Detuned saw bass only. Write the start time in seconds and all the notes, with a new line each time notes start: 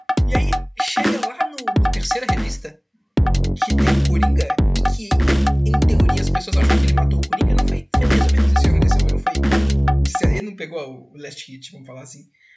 3.17 F#1
3.70 C#2
4.58 F#1
5.12 C#2
5.82 D#2
6.00 F#1
6.52 C#2
7.41 F#1
7.94 C#2
8.65 D#2
8.82 F#1
9.35 C#2
10.23 F#1